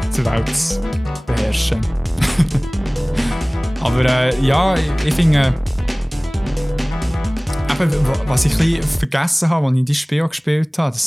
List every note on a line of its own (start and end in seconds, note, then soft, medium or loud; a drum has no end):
0.03 0.12 A3 medium
0.03 kick loud
0.03 closed hi-hat soft
0.03 closed hi-hat medium
0.15 snare medium
0.15 closed hi-hat soft
0.25 0.59 D3 medium
0.25 0.45 E3 medium
0.25 0.45 G3 medium
0.25 0.45 B3 medium
0.25 0.45 E4 medium
0.25 kick loud
0.25 closed hi-hat medium
0.37 kick loud
0.37 closed hi-hat soft
0.47 snare loud
0.47 clap loud
0.47 closed hi-hat soft
0.47 closed hi-hat medium
0.60 0.69 E3 medium
0.60 closed hi-hat soft
0.70 0.86 E1 medium
0.70 0.79 G3 medium
0.70 0.78 B4 medium
0.70 closed hi-hat medium
0.82 0.94 E3 medium
0.82 0.94 G3 medium
0.82 0.90 A3 medium
0.82 0.94 B3 medium
0.82 0.94 E4 medium
0.82 0.89 B4 medium
0.82 closed hi-hat soft
0.93 1.02 A3 medium
0.93 kick loud
0.93 closed hi-hat soft
0.93 closed hi-hat medium
1.05 1.13 D3 loud
1.05 1.17 F#3 medium
1.05 1.17 G3 medium
1.05 1.17 B3 medium
1.05 1.17 F#4 medium
1.05 closed hi-hat soft
1.15 closed hi-hat medium
1.28 1.78 B1 medium
1.28 1.39 E3 medium
1.28 1.39 G3 medium
1.28 1.39 B3 medium
1.28 1.39 E4 medium
1.28 closed hi-hat soft
1.38 snare loud
1.38 clap loud
1.38 closed hi-hat medium
1.38 closed hi-hat soft
1.50 1.71 E3 medium
1.50 closed hi-hat soft
1.60 closed hi-hat medium
1.73 1.80 A3 medium
1.73 kick medium
1.73 closed hi-hat soft
1.83 2.45 E1 loud
1.83 1.92 E3 medium
1.83 kick loud
1.83 closed hi-hat medium
1.83 closed hi-hat soft
1.95 closed hi-hat soft
2.06 kick loud
2.06 closed hi-hat medium
2.06 open hi-hat medium
2.18 2.26 B3 medium
2.18 kick loud
2.18 closed hi-hat soft
2.28 snare loud
2.28 clap loud
2.28 closed hi-hat soft
2.28 closed hi-hat medium
2.40 closed hi-hat soft
2.51 2.67 E1 medium
2.51 2.56 D3 loud
2.51 closed hi-hat medium
2.51 open hi-hat medium
2.63 2.70 E4 loud
2.63 closed hi-hat soft
2.73 3.36 E1 medium
2.73 2.84 G3 loud
2.73 kick loud
2.73 closed hi-hat soft
2.73 closed hi-hat medium
2.85 2.93 D3 medium
2.85 snare medium
2.85 closed hi-hat soft
2.96 3.29 D3 medium
2.96 3.04 B4 medium
2.96 closed hi-hat medium
2.96 open hi-hat medium
3.08 3.15 B4 medium
3.08 closed hi-hat soft
3.18 snare loud
3.18 clap loud
3.18 closed hi-hat soft
3.18 closed hi-hat medium
3.31 3.42 E3 loud
3.31 3.63 E3 medium
3.31 3.42 G3 loud
3.31 3.42 B3 medium
3.31 3.42 E4 loud
3.31 closed hi-hat soft
3.41 3.49 B1 loud
3.41 snare soft
3.41 closed hi-hat medium
3.41 open hi-hat medium
3.53 3.65 E3 medium
3.53 3.65 G3 medium
3.53 3.65 B3 medium
3.53 3.65 E4 medium
3.53 kick loud
3.53 closed hi-hat soft
3.63 3.72 A3 medium
3.63 kick loud
3.63 closed hi-hat soft
3.63 closed hi-hat medium
3.76 snare soft
3.76 closed hi-hat soft
3.86 4.20 D3 medium
3.86 4.06 E3 medium
3.86 4.06 G3 medium
3.86 4.06 B3 medium
3.86 4.06 E4 medium
3.86 kick loud
3.86 closed hi-hat medium
3.86 open hi-hat medium
3.98 kick medium
3.98 closed hi-hat soft
4.09 snare loud
4.09 clap loud
4.09 closed hi-hat medium
4.09 closed hi-hat soft
4.21 4.30 E3 medium
4.21 closed hi-hat soft
4.31 4.47 E1 medium
4.31 4.40 G3 medium
4.31 4.66 F#4 medium
4.31 closed hi-hat medium
4.31 open hi-hat medium
4.43 4.55 E3 medium
4.43 4.55 G3 medium
4.43 4.51 A3 medium
4.43 4.55 B3 medium
4.43 4.55 E4 medium
4.43 closed hi-hat soft
4.53 4.63 A3 medium
4.53 kick loud
4.53 closed hi-hat medium
4.53 closed hi-hat soft
4.66 4.73 D3 loud
4.66 4.78 F#3 medium
4.66 4.78 G3 medium
4.66 4.78 B3 medium
4.66 4.78 F#4 medium
4.66 closed hi-hat soft
4.76 4.85 B1 medium
4.76 snare loud
4.76 closed hi-hat medium
4.76 open hi-hat medium
4.89 5.03 A1 loud
4.89 5.00 E3 medium
4.89 5.00 G3 medium
4.89 5.00 B3 medium
4.89 5.00 E4 medium
4.89 closed hi-hat soft
4.99 clap loud
4.99 closed hi-hat medium
4.99 closed hi-hat soft
5.11 5.39 E1 loud
5.11 5.32 E3 medium
5.11 snare loud
5.11 closed hi-hat medium
5.11 closed hi-hat soft
5.22 open hi-hat medium
5.33 5.41 A3 medium
5.33 closed hi-hat medium
5.33 closed hi-hat soft
5.44 6.06 E1 medium
5.44 5.53 E3 medium
5.44 kick loud
5.44 closed hi-hat medium
5.44 closed hi-hat soft
5.56 closed hi-hat soft
5.66 kick loud
5.66 closed hi-hat medium
5.66 open hi-hat medium
5.79 5.86 B3 medium
5.79 kick loud
5.79 closed hi-hat soft
5.89 snare loud
5.89 clap loud
5.89 closed hi-hat medium
5.89 closed hi-hat soft
6.01 closed hi-hat soft
6.11 6.28 E1 medium
6.11 6.17 D3 loud
6.11 closed hi-hat medium
6.11 open hi-hat medium
6.24 6.31 E4 loud
6.24 closed hi-hat soft
6.34 6.96 E1 medium
6.34 6.45 G3 loud
6.34 kick loud
6.34 closed hi-hat medium
6.34 closed hi-hat soft
6.46 6.54 D3 medium
6.46 snare medium
6.46 closed hi-hat soft
6.57 6.90 D3 medium
6.57 6.64 B4 medium
6.57 closed hi-hat medium
6.57 open hi-hat medium
6.69 6.75 B4 medium
6.69 closed hi-hat soft
6.79 snare loud
6.79 clap loud
6.79 closed hi-hat medium
6.79 closed hi-hat soft
6.91 7.23 E3 medium
6.91 7.03 E3 loud
6.91 7.03 G3 loud
6.91 7.03 B3 medium
6.91 7.03 E4 loud
6.91 closed hi-hat soft
7.02 7.10 B1 loud
7.02 snare soft
7.02 closed hi-hat medium
7.02 open hi-hat medium
7.14 7.26 E3 medium
7.14 7.26 G3 medium
7.14 7.26 B3 medium
7.14 7.26 E4 medium
7.14 kick loud
7.14 closed hi-hat soft
7.24 7.33 A3 medium
7.24 kick loud
7.24 closed hi-hat soft
7.24 closed hi-hat medium
7.37 snare medium
7.37 closed hi-hat soft
7.47 7.81 D3 medium
7.47 7.67 E3 medium
7.47 7.67 G3 medium
7.47 7.67 B3 medium
7.47 7.67 E4 loud
7.47 kick loud
7.47 closed hi-hat medium
7.47 open hi-hat medium
7.59 kick loud
7.69 snare loud
7.69 clap loud
7.69 closed hi-hat medium
7.69 closed hi-hat soft
7.82 7.91 E3 medium
7.82 closed hi-hat soft
7.92 8.08 E1 medium
7.92 8.01 G3 medium
7.92 8.00 B4 medium
7.92 closed hi-hat medium
7.92 open hi-hat medium
8.04 8.16 E3 medium
8.04 8.16 G3 medium
8.04 8.12 A3 medium
8.04 8.16 B3 medium
8.04 8.16 E4 medium
8.04 8.11 B4 medium
8.04 closed hi-hat soft
8.14 8.24 A3 medium
8.14 kick loud
8.14 closed hi-hat medium
8.14 closed hi-hat soft
8.27 8.34 D3 loud
8.27 8.39 F#3 medium
8.27 8.39 G3 medium
8.27 8.39 B3 medium
8.27 8.39 F#4 medium
8.27 closed hi-hat soft
8.37 8.45 B1 medium
8.37 8.46 B3 medium
8.37 kick loud
8.37 closed hi-hat medium
8.37 open hi-hat medium
8.49 8.64 A1 loud
8.49 8.59 A3 loud
8.49 closed hi-hat soft
8.60 kick loud
8.60 clap loud
8.60 closed hi-hat medium
8.60 closed hi-hat soft
8.72 9.00 E1 loud
8.72 8.80 E3 medium
8.72 closed hi-hat soft
8.82 8.93 D3 medium
8.82 closed hi-hat medium
8.82 open hi-hat medium
8.94 kick loud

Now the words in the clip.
die Welt zu beherrschen. Aber äh, ja, ich, ich finde, eben, wa- was ich ein bisschen vergessen habe, als ich dieses Spiel gespielt habe, dass